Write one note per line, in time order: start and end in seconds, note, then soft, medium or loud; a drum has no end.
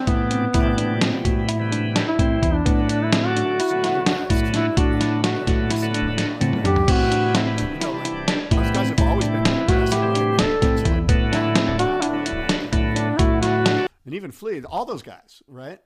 0.07 0.46 A2 medium
0.07 0.44 C3 medium
0.07 0.45 E3 medium
0.07 0.45 G3 medium
0.07 1.25 B3 medium
0.07 0.45 D4 medium
0.07 0.21 E4 medium
0.07 kick medium
0.07 closed hi-hat medium
0.31 0.45 C4 medium
0.31 closed hi-hat medium
0.54 1.12 A2 medium
0.54 1.00 C3 medium
0.54 1.00 E3 medium
0.54 1.01 G3 medium
0.54 1.01 D4 medium
0.54 0.69 E4 medium
0.54 kick loud
0.54 closed hi-hat medium
0.78 0.92 D4 medium
0.78 closed hi-hat medium
1.01 1.15 C4 medium
1.01 snare medium
1.01 closed hi-hat medium
1.13 1.50 C3 medium
1.13 1.50 E3 medium
1.13 1.50 G3 medium
1.13 1.50 B3 medium
1.25 2.01 A2 medium
1.25 1.39 F#4 medium
1.25 kick medium
1.25 closed hi-hat medium
1.49 1.63 E4 medium
1.49 closed hi-hat medium
1.59 2.05 C3 medium
1.59 2.05 E3 medium
1.59 2.06 G3 medium
1.59 2.06 B3 medium
1.71 1.86 D4 medium
1.71 closed hi-hat medium
1.96 2.09 D4 medium
1.96 snare loud
1.96 closed hi-hat medium
2.08 2.56 E4 medium
2.19 2.38 A2 medium
2.19 2.56 C3 medium
2.19 2.56 E3 medium
2.19 2.56 G3 medium
2.19 2.33 C4 medium
2.19 2.56 C4 medium
2.19 kick medium
2.19 closed hi-hat medium
2.42 2.61 E2 medium
2.42 2.57 E4 medium
2.42 kick medium
2.42 closed hi-hat medium
2.54 3.05 D4 medium
2.65 3.42 A2 medium
2.65 3.11 D3 medium
2.65 3.11 F#3 medium
2.65 3.11 A3 medium
2.65 2.79 B3 medium
2.65 3.12 B3 medium
2.65 kick medium
2.65 closed hi-hat medium
2.89 3.03 D4 medium
2.89 closed hi-hat medium
3.03 3.28 E4 medium
3.13 3.27 C4 medium
3.13 snare loud
3.13 closed hi-hat medium
3.24 3.61 D3 medium
3.24 3.61 F#3 medium
3.24 3.61 A3 medium
3.24 3.61 D4 medium
3.24 4.43 F#4 loud
3.36 3.50 D4 medium
3.36 closed hi-hat medium
3.60 3.74 E4 medium
3.60 closed hi-hat medium
3.70 4.16 D3 medium
3.70 4.16 F#3 medium
3.70 4.17 A3 medium
3.70 4.17 B3 medium
3.83 3.97 E4 medium
3.83 snare soft
3.83 closed hi-hat medium
4.06 4.21 D4 medium
4.06 snare medium
4.06 closed hi-hat medium
4.29 4.68 A2 medium
4.29 4.66 D3 medium
4.29 4.66 F#3 medium
4.29 4.67 A3 medium
4.29 4.67 B3 medium
4.29 4.44 E4 medium
4.29 kick medium
4.29 closed hi-hat medium
4.54 4.68 D4 medium
4.54 4.76 E4 medium
4.54 snare soft
4.54 closed hi-hat medium
4.76 5.34 A2 medium
4.76 5.22 D3 medium
4.76 5.22 F#3 medium
4.76 5.23 A3 medium
4.76 5.23 B3 medium
4.76 5.21 D4 medium
4.76 4.91 F#4 medium
4.76 kick medium
4.76 closed hi-hat medium
5.00 5.14 E4 medium
5.00 snare soft
5.00 closed hi-hat medium
5.23 5.38 D4 medium
5.23 5.46 F#4 medium
5.23 snare loud
5.23 closed hi-hat medium
5.35 5.72 D3 medium
5.35 5.72 F#3 medium
5.35 5.72 A3 medium
5.35 5.72 B3 medium
5.47 6.23 A2 medium
5.47 5.62 F#4 medium
5.47 kick medium
5.47 snare soft
5.47 closed hi-hat medium
5.70 5.85 E4 medium
5.70 snare soft
5.70 closed hi-hat medium
5.82 6.28 D3 medium
5.82 6.28 F#3 medium
5.82 6.28 A3 medium
5.82 6.29 B3 medium
5.94 6.08 D4 medium
5.94 closed hi-hat medium
6.17 6.31 D4 medium
6.17 snare medium
6.17 closed hi-hat medium
6.41 6.60 A2 medium
6.41 6.77 D3 medium
6.41 6.77 F#3 medium
6.41 6.78 A3 medium
6.41 6.78 B3 medium
6.41 6.55 C4 medium
6.41 closed hi-hat medium
6.41 high tom medium
6.53 mid tom medium
6.64 6.83 F#2 medium
6.64 6.78 D4 medium
6.64 6.92 G4 loud
6.64 closed hi-hat medium
6.64 mid tom medium
6.76 floor tom medium
6.87 7.64 A2 medium
6.87 7.33 C3 medium
6.87 7.34 E3 medium
6.87 7.33 G3 medium
6.87 7.34 B3 medium
6.87 7.01 C4 medium
6.87 7.37 F#4 loud
6.87 kick loud
6.87 closed hi-hat medium
6.87 crash medium
7.11 7.25 D4 medium
7.11 closed hi-hat medium
7.34 7.48 C4 medium
7.34 7.59 E4 medium
7.34 snare medium
7.34 closed hi-hat medium
7.46 7.83 C3 medium
7.46 7.83 E3 medium
7.46 7.83 G3 medium
7.46 7.83 B3 medium
7.58 7.72 D4 medium
7.58 closed hi-hat medium
7.81 7.95 E4 medium
7.81 snare soft
7.81 closed hi-hat medium
7.93 8.38 C3 medium
7.93 8.39 E3 medium
7.93 8.39 G3 medium
7.93 8.39 D4 loud
8.05 8.19 E4 medium
8.05 closed hi-hat medium
8.28 8.42 D4 medium
8.28 snare loud
8.28 closed hi-hat medium
8.51 8.89 A2 medium
8.51 8.88 C3 medium
8.51 8.89 E3 medium
8.51 8.89 G3 medium
8.51 8.89 B3 medium
8.51 8.66 E4 medium
8.51 kick medium
8.51 closed hi-hat medium
8.75 8.89 C4 medium
8.75 closed hi-hat medium
8.97 9.55 A2 medium
8.97 9.43 C3 medium
8.97 9.44 E3 medium
8.97 9.44 G3 medium
8.97 9.44 D4 medium
8.97 9.12 E4 medium
8.97 kick loud
8.97 closed hi-hat medium
9.21 9.36 D4 medium
9.21 9.70 E4 medium
9.21 closed hi-hat medium
9.45 9.59 C4 medium
9.45 snare loud
9.45 closed hi-hat medium
9.56 9.93 C3 medium
9.56 9.93 E3 medium
9.56 9.93 G3 medium
9.56 9.94 B3 medium
9.68 10.44 A2 medium
9.68 9.94 F#4 medium
9.68 9.83 F#4 medium
9.68 kick medium
9.68 snare soft
9.68 closed hi-hat medium
9.92 10.06 E4 medium
9.92 10.42 G4 medium
9.92 snare soft
9.92 closed hi-hat medium
10.02 10.48 C3 medium
10.02 10.49 E3 medium
10.02 10.49 G3 medium
10.02 10.49 C4 medium
10.15 10.29 D4 medium
10.15 closed hi-hat medium
10.39 10.53 D4 medium
10.39 10.87 A4 medium
10.39 snare loud
10.39 closed hi-hat medium
10.62 10.82 A2 medium
10.62 10.98 C3 medium
10.62 10.99 E3 medium
10.62 10.99 G3 medium
10.62 10.99 B3 medium
10.62 10.76 C4 medium
10.62 kick medium
10.62 snare soft
10.62 closed hi-hat medium
10.85 11.05 E2 medium
10.85 10.99 E4 medium
10.85 kick medium
10.85 closed hi-hat medium
11.09 11.85 A2 medium
11.09 11.54 D3 medium
11.09 11.54 F#3 medium
11.09 11.55 A3 medium
11.09 11.23 B3 medium
11.09 11.55 B3 medium
11.09 kick loud
11.09 closed hi-hat medium
11.32 11.46 D4 medium
11.32 11.77 E4 medium
11.32 snare soft
11.32 closed hi-hat medium
11.55 11.70 C4 medium
11.55 snare loud
11.55 closed hi-hat medium
11.67 12.04 D3 medium
11.67 12.04 F#3 medium
11.67 12.04 A3 medium
11.67 12.04 D4 medium
11.79 11.94 D4 medium
11.79 12.03 F#4 loud
11.79 closed hi-hat medium
12.01 12.25 D4 medium
12.01 12.17 E4 medium
12.01 closed hi-hat medium
12.12 12.59 D3 medium
12.12 12.59 F#3 medium
12.12 12.59 A3 medium
12.12 12.60 B3 medium
12.26 12.40 E4 medium
12.26 closed hi-hat medium
12.49 12.64 D4 medium
12.49 snare loud
12.49 closed hi-hat medium
12.72 13.11 A2 medium
12.72 13.09 D3 medium
12.72 13.09 F#3 medium
12.72 13.09 A3 medium
12.72 13.10 B3 medium
12.72 12.87 E4 medium
12.72 kick medium
12.72 closed hi-hat medium
12.96 13.19 D4 medium
12.96 13.10 D4 medium
12.96 closed hi-hat medium
13.17 13.76 A2 loud
13.17 13.65 D3 medium
13.17 13.65 F#3 medium
13.17 13.65 A3 medium
13.17 13.41 E4 medium
13.17 13.33 F#4 medium
13.17 kick loud
13.17 closed hi-hat medium
13.21 13.66 B3 medium
13.42 13.56 E4 medium
13.42 13.87 F#4 loud
13.42 snare soft
13.42 closed hi-hat medium
13.65 13.80 D4 medium
13.65 snare loud
13.65 closed hi-hat medium
13.77 13.87 D3 medium
13.77 13.87 F#3 medium
13.77 13.87 A3 medium
13.77 13.87 D4 medium